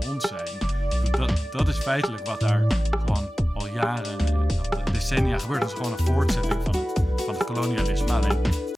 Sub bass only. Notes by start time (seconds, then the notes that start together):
0.62 F#1
0.92 B1
1.59 A1
1.74 A1
2.41 A2
2.71 A1
3.38 D1
3.53 D1
4.20 D2
4.50 D1
5.17 E1
5.31 E1
5.99 E2
6.29 E1
6.96 B1
7.11 B1
7.78 F#1
8.08 B1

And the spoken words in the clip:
ons zijn. Bedoel, dat, dat is feitelijk wat daar gewoon al jaren, al decennia gebeurt. Dat is gewoon een voortzetting van het, van het kolonialisme. Alleen